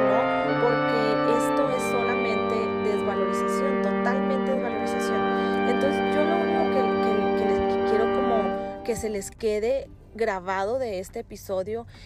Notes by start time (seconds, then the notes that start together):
Already playing: C3 C4 A4 D#5
0.08 F5
0.42 C4 A4 D5
0.47 D3 F#5
1.28 A5
1.68 A#3 G4 D5 G5
1.72 G2
3.09 G3
4.58 G2 G3 G5
4.65 A#3
4.72 G4
4.79 D5
4.86 G5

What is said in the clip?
¿no? Porque esto es solamente desvalorización, totalmente desvalorización. Entonces yo lo único que, que les quiero como que se les quede grabado de este episodio